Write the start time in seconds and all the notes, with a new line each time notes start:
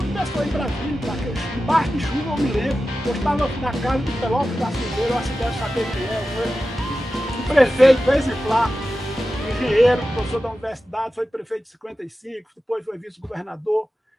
0.00 C2 C3 G3, kick, crash
0.17 C2 C3 G3 C4
0.34 C2 C3 G3, snare, crash
0.51 G2 C3 G3, kick
0.68 F1 F2 C3 F3, kick, crash
0.85 F1 F2 C3
1.02 A1 F2 C3, snare, crash
1.19 F2 C3, kick
1.35 A#1 A#2 F3 A#3, kick, crash
1.53 A#1 A#2 F3
1.69 D2 A#2 F3, snare, crash
1.86 A#2 F3, kick
2.03 C2 C3 G3 C4, kick, crash
2.20 C2 C3 G3
2.37 C2 C3 G3, snare, crash
2.54 C2 C3 G3, kick
2.71 C2 C3 G3, kick, crash
2.87 C2 C3 G3 C4
3.04 C2 C3 G3, snare, crash
3.21 G2 C3 G3, kick
3.38 F1 F2 C3 F3, kick, crash
3.56 F1 F2 C3
3.73 C2 F2 C3, snare, crash
3.90 F2 C3, kick
4.07 A#1 A#2 F3 A#3, kick, snare
4.23 A#1 A#2 F3
4.40 F2 A#2 F3, snare
4.58 A#2 F3, snare
4.74 C2 C3 G3 C4, kick, crash
4.91 C2 C3 G3 C4 G5, open hi-hat
5.08 C2 C3 G3 C4 G5, snare, open hi-hat
5.25 C2 C3 G3 C4, kick, open hi-hat
5.42 C2 C3 G3 C4, kick, open hi-hat
5.59 C2 C3 G3 C4 E5, open hi-hat
5.76 A1 C3 G3 C4 E5, snare, open hi-hat
5.92 A#1 A#2 F3 A#3 D5, kick, open hi-hat
6.09 A#1 A#2 F3 A#3, open hi-hat
6.26 A#1 A#2 F3 A#3, open hi-hat
6.43 A#1 A#2 F3 A#3, snare, open hi-hat
6.61 A#1 A#2 F3 A#3, kick, open hi-hat
6.78 A#1 A#2 F3 A#3 C6, kick, open hi-hat
6.95 A#1 A#2 F3 A#3, open hi-hat
7.11 A#1 A#2 F3 A#3 C6, snare, open hi-hat
7.28 A#1 A#2 F3 A#3 A#5, kick, open hi-hat
7.46 F1 F2 C3 F3 F5, kick, open hi-hat
7.63 F1 F2 C3 F3 G5, open hi-hat
7.80 F1 F2 C3 F3 F#5, snare, open hi-hat
7.97 F1 F2 C3 F3 F5, kick, open hi-hat
8.13 F1 F2 C3 F3 D#5, kick, open hi-hat
8.30 F1 F2 C3 F3 G4, open hi-hat
8.48 A1 F2 C3 F3 G4, snare, open hi-hat
8.64 G1 G2 D3 G3, kick, open hi-hat
8.82 G1 G2 D3 G3, open hi-hat
8.99 G1 G2 D3 G3, open hi-hat
9.16 G1 G2 D3 G3, snare, open hi-hat
9.33 G1 G2 D3 G3 D#5, kick, open hi-hat
9.50 G1 G2 D3 G3, kick, snare
9.67 G1 G2 D3 G3 A#4, high tom
9.84 G1 G2 D3 G3 D#5, mid tom
10.01 D2 G2 D3 G3 G5, floor tom
10.18 C2 C3 G3 C4, kick